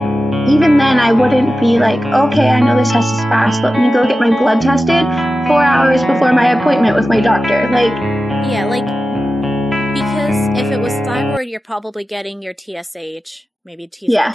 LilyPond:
\new Staff \with { instrumentName = "Clean electric guitar" } { \clef bass \time 4/4 \key cis \minor \tempo 4 = 105 <cis, gis, cis>8 cis8 e'8 gis8 gis,8 cis8 gis,8 cis8 | a,8 cis'8 a'8 e'8 a8 cis'8 a8 cis'8 | e,8 fis8 e'8 b8 e8 fis8 e8 fis8 | cis,8 cis8 e'8 gis8 gis,8 cis8 gis,8 cis8 |
cis,8 cis8 e'8 gis8 gis,8 cis8 gis,8 cis8 | }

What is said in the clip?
even then I wouldn't be like, okay, I know this test is fast. Let me go get my blood tested 4 hours before my appointment with my doctor. Like Yeah, like because if it was thyroid, you're probably getting your TSH, maybe T3, yeah.